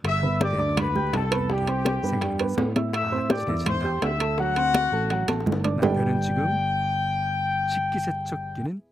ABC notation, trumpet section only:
X:1
M:4/4
L:1/8
Q:1/4=166
K:G
V:1 name="Trumpet section"
[ee']2 [dd']2 [Bb]2 [Aa]2 | [Gg]6 z2 | [ee']2 [dd']2 [cc']2 [ee']2 | [Ff]6 z2 |
g8- | g8 |]